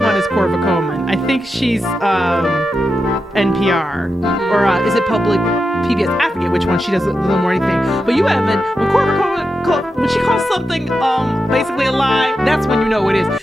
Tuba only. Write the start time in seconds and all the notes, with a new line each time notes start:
0.31 F2
0.92 C2
1.53 A#1
2.13 F2
2.73 C2
3.34 C2
3.93 F2
4.53 C2
5.13 A#1
5.74 F2
6.36 F2
6.96 D2
7.56 C2
8.16 G2
8.76 G1
9.36 F1
9.96 E1
10.56 B1
11.17 A1
11.78 C2
12.37 D2
12.97 A1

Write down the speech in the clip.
one is Korva Coleman. I think she's um NPR or uh, is it public PBS? I forget which one. She does the little morning thing. But you haven't when Korva called, call, when she calls something um basically a lie, that's when you know it is.